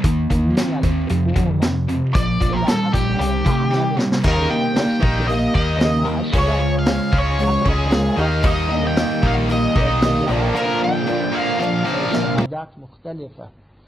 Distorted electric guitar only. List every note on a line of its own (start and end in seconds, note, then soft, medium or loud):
0.05 0.28 D#3 medium
0.05 0.29 A#3 medium
0.30 0.54 D#3 medium
0.30 0.54 A#3 medium
0.58 0.81 D#3 medium
0.58 0.81 C4 medium
0.83 1.07 D#3 medium
0.83 1.08 C4 medium
1.10 1.34 F2 medium
1.10 1.34 C3 medium
1.36 1.60 F2 medium
1.36 1.60 D3 medium
1.62 1.86 F2 medium
1.62 1.86 C3 medium
1.88 2.12 F2 medium
1.88 2.12 C3 medium
2.14 2.38 A#2 medium
2.14 2.39 F3 medium
2.40 2.65 A#2 medium
2.40 2.65 F3 medium
2.67 2.91 A#2 medium
2.67 2.91 G3 medium
2.93 3.17 A#2 medium
2.93 3.17 G3 medium
3.19 3.43 C3 medium
3.19 3.44 G3 medium
3.45 3.69 C3 medium
3.45 3.70 A3 medium
3.71 3.96 C3 medium
3.71 3.96 G3 medium
3.97 4.22 C3 medium
3.97 4.23 G3 medium
4.24 4.49 D#3 medium
4.24 4.49 A#3 medium
4.24 4.50 D#4 medium
4.50 4.75 D#3 medium
4.50 4.75 A#3 medium
4.77 5.00 D#3 medium
4.77 5.00 A#3 medium
5.01 5.27 D#3 medium
5.01 5.27 A#3 loud
5.01 5.28 D#4 loud
5.28 5.53 D#3 medium
5.28 5.53 A#3 medium
5.54 5.79 D#3 medium
5.54 5.79 A#3 medium
5.54 5.81 D#4 medium
5.80 6.04 D#3 medium
5.80 6.04 A#3 medium
6.05 6.31 D#3 medium
6.05 6.31 A#3 medium
6.33 6.58 C#3 medium
6.33 6.59 G#3 medium
6.33 6.60 C#4 medium
6.59 6.84 C#3 medium
6.59 6.85 G#3 medium
6.87 7.10 C#3 medium
6.87 7.11 G#3 medium
7.12 7.37 C#3 loud
7.12 7.37 G#3 medium
7.12 7.38 C#4 loud
7.38 7.63 C#3 medium
7.38 7.63 G#3 medium
7.65 7.89 C#3 medium
7.65 7.90 G#3 medium
7.65 7.91 C#4 medium
7.90 8.15 C#3 medium
7.90 8.16 G#3 medium
8.16 8.41 D#3 medium
8.16 8.43 A#3 loud
8.16 8.43 D#4 loud
8.43 8.69 D#3 medium
8.43 8.69 A#3 medium
8.43 8.69 D#4 medium
8.70 8.95 D#3 medium
8.70 8.95 A#3 medium
8.96 9.21 D#3 medium
8.96 9.21 A#3 medium
9.22 9.47 D#3 loud
9.22 9.48 A#3 medium
9.22 9.49 D#4 medium
9.49 9.73 D#3 medium
9.49 9.73 A#3 medium
9.76 10.01 D#3 loud
9.76 10.01 A#3 loud
9.76 10.01 D#4 loud
10.03 10.26 D#3 medium
10.03 10.26 A#3 medium
10.28 10.52 A#2 loud
10.28 10.54 F3 medium
10.28 10.53 A#3 loud
10.54 10.79 A#2 medium
10.54 10.80 F3 medium
10.54 10.79 A#3 medium
10.81 11.05 A#2 medium
10.81 11.05 F3 medium
11.07 11.31 A#2 medium
11.07 11.31 F3 medium
11.32 11.57 A#2 medium
11.32 11.58 F3 medium
11.32 11.58 A#3 loud
11.58 11.83 A#2 medium
11.58 11.83 F3 medium
11.85 12.10 A#2 medium
11.85 12.10 F3 loud
11.85 12.11 A#3 loud
12.11 12.35 A#2 medium
12.11 12.35 F3 medium
12.38 12.46 A#2 medium
12.38 12.46 F3 medium